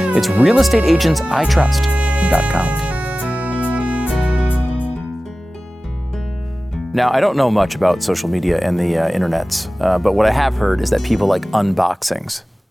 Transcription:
0.00 0.53 F#2 loud
0.00 0.58 F#2 medium
0.00 1.42 F#3 medium
0.00 1.43 A3 medium
0.00 0.30 C#4 medium
0.00 1.42 F#4 medium
0.00 1.43 A4 medium
0.00 0.12 C#5 loud
0.00 1.44 F#5 medium
0.00 4.03 E6 medium
0.12 0.24 B4 loud
0.12 shaker medium
0.28 1.43 C#4 medium
0.28 1.17 C#5 loud
0.57 1.13 C#2 loud
0.57 0.88 G#2 medium
0.57 shaker loud
0.86 1.16 A2 medium
0.86 shaker soft
1.00 shaker medium
1.16 1.46 D2 medium
1.16 1.45 B2 medium
1.16 1.47 A4 medium
1.30 shaker soft
1.44 2.28 C#2 loud
1.44 2.89 C#3 medium
1.44 2.93 G#4 loud
1.44 3.19 C#5 medium
1.44 3.19 G#5 medium
1.44 shaker loud
1.48 3.18 G#3 medium
1.76 3.50 E4 medium
1.89 shaker medium
2.07 3.18 C#4 medium
2.32 2.88 G#1 loud
2.32 2.62 E3 medium
2.32 shaker loud
2.62 2.92 D#3 medium
2.62 shaker soft
2.76 shaker medium
2.91 3.21 A#1 medium
2.91 3.20 C#3 medium
2.91 3.24 F#4 medium
3.05 shaker soft
3.19 4.04 B1 loud
3.19 4.05 B2 medium
3.19 4.05 B3 medium
3.19 3.81 E4 medium
3.19 4.93 B4 medium
3.19 4.06 F#5 medium
3.19 shaker medium
3.52 3.79 E4 medium
3.63 shaker medium
3.80 4.08 E4 medium
3.80 4.08 G#4 medium
4.07 4.63 B1 loud
4.07 4.92 B2 medium
4.07 4.92 D#3 medium
4.07 4.93 B3 medium
4.07 4.67 D#4 medium
4.07 4.66 F#4 medium
4.07 4.37 F#4 medium
4.07 4.94 F#5 medium
4.07 4.94 D#6 medium
4.07 shaker medium
4.22 shaker soft
4.38 4.92 F#4 medium
4.50 shaker medium
4.68 4.93 D#4 medium
4.80 shaker soft
4.95 5.79 E2 medium
4.95 6.71 E2 medium
5.25 6.12 G#3 soft
5.54 6.68 G#4 soft
5.84 6.68 B1 medium
5.84 6.68 E3 medium
6.13 6.68 G#3 medium
6.71 7.55 E2 medium
6.71 8.46 E2 medium
7.03 7.89 A3 soft
7.31 8.44 G#4 soft
7.59 8.43 E2 medium
7.59 8.44 E3 medium
7.90 8.45 A3 medium
8.46 9.35 F#2 medium
8.46 9.32 F#2 medium
8.77 10.20 A#3 soft
9.07 10.21 G#4 soft
9.36 10.20 C#2 medium
9.36 9.64 F#2 medium
9.64 9.94 G#2 medium
9.94 10.24 A#2 soft
10.24 11.09 B1 medium
10.24 11.12 B2 medium
10.55 11.43 G#3 soft
10.82 10.98 E4 soft
10.98 11.82 F#4 soft
11.13 11.82 F#2 medium
11.13 11.82 D#3 medium
11.44 11.82 G#3 soft

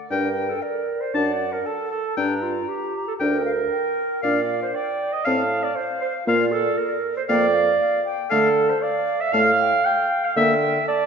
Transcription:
0.10 0.54 G2 medium
0.10 0.29 D4 medium
0.10 0.51 A#4 medium
0.10 0.64 G5 medium
0.10 0.29 G5 medium
0.50 0.63 A4 medium
0.61 1.03 A#4 medium
0.61 1.15 D5 medium
1.01 1.15 C5 medium
1.14 1.58 F#2 medium
1.14 1.33 D4 medium
1.14 1.54 D5 medium
1.14 1.68 F#5 medium
1.14 1.33 A5 soft
1.52 1.67 A#4 medium
1.66 1.90 A4 medium
1.66 2.16 A5 medium
1.91 2.17 A4 medium
2.17 2.60 G2 medium
2.17 2.44 D4 medium
2.17 2.35 D4 medium
2.17 2.35 G5 medium
2.17 3.18 A#5 medium
2.42 2.70 F4 medium
2.68 3.07 G4 medium
3.08 3.13 A4 medium
3.20 3.63 D2 medium
3.20 3.39 D4 medium
3.20 4.21 A#4 medium
3.20 3.38 G5 medium
3.20 3.45 G5 medium
3.46 3.52 F5 medium
3.71 4.22 G5 medium
4.22 4.67 A#2 medium
4.22 4.42 D4 medium
4.22 4.61 D5 medium
4.22 4.41 F5 medium
4.22 4.74 F5 medium
4.63 4.76 C5 medium
4.75 5.15 D5 medium
4.75 5.25 G5 medium
5.13 5.27 D#5 medium
5.25 5.69 A2 medium
5.25 5.44 C4 medium
5.25 5.43 F5 medium
5.25 5.65 F5 medium
5.25 5.76 A5 medium
5.63 5.77 D5 medium
5.76 6.01 C5 medium
5.76 6.28 F5 medium
6.02 6.13 C5 medium
6.27 6.70 A#2 medium
6.27 6.45 A#3 medium
6.27 6.54 F4 medium
6.27 7.01 D5 medium
6.27 6.46 F5 medium
6.52 6.79 A4 medium
6.77 7.17 A#4 medium
7.17 7.23 C5 medium
7.29 7.72 F2 medium
7.29 7.47 A#3 medium
7.29 8.03 D5 loud
7.29 7.47 F5 medium
7.29 7.56 G5 medium
7.54 7.80 F5 medium
7.80 8.04 F5 medium
8.05 8.32 G5 medium
8.30 8.74 D3 medium
8.30 8.50 A3 medium
8.30 8.71 A4 medium
8.30 8.49 F5 medium
8.30 8.81 A5 medium
8.69 8.84 C5 medium
8.82 9.23 D5 medium
8.82 9.32 F5 medium
9.21 9.34 E5 loud
9.33 9.76 A2 medium
9.33 9.52 A3 medium
9.33 9.87 F5 loud
9.33 9.51 F5 medium
9.33 9.39 A5 medium
9.59 9.85 G5 medium
9.85 10.36 F5 medium
9.85 10.26 G5 medium
10.24 10.36 F5 medium
10.36 10.79 D3 medium
10.36 10.55 A#3 medium
10.36 10.87 E5 medium
10.36 10.55 E5 medium
10.36 10.87 G5 medium
10.87 11.07 D5 medium
10.87 11.07 A5 medium

